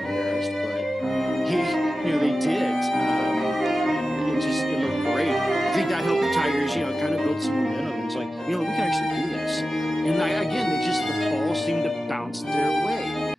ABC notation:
X:1
M:2/4
L:1/16
Q:1/4=126
K:Cm
V:1 name="Violin"
d6 z2 | e4 c4 | d4 g4- | g4 e4 |
c4 e4 | [K:Eb] d4 e4 | =e4 f4 | d4 c4 |
B4 d2 c2 | g4 f2 e2 | B4 d2 e2 | ^f4 =f2 e2 |
d4 z4 | g4 f2 e2 |]
V:2 name="Cello"
=B4 B2 c2 | C4 F2 E2 | D2 C2 =B,4 | E4 G2 F2 |
E2 D2 C4 | [K:Eb] D2 F2 G2 F2 | =E2 G2 B2 A2 | B,2 D2 E2 C2 |
B,6 z2 | B4 A4- | A4 G4 | ^F4 A4 |
F6 z2 | G4 A4 |]
V:3 name="Grand piano"
[G,,DG=B]8 | C,,2 [EGc]2 [EGc]2 [EGc]2 | =B,,,2 [FGd]2 [FGd]2 [FGd]2 | C,,2 [EGc]2 [EGc]2 [EGc]2 |
E,,2 [EGc]2 [EGc]2 [EGc]2 | [K:Eb] G,,2 [DGB]2 C,,2 [EGc]2 | C,,2 [CGB]2 F,,2 [CFA]2 | G,,2 [B,EG]2 A,,2 [CEF]2 |
B,,2 [B,EF]2 B,,2 [B,DF]2 | E,, E B, E E,, E C E | E,, E B, E E,, B, B,, E | =B,,, ^D =B, D A,, E _C E |
B,, D B, D B,, B, F, D | E,, E B, E E,, E C E |]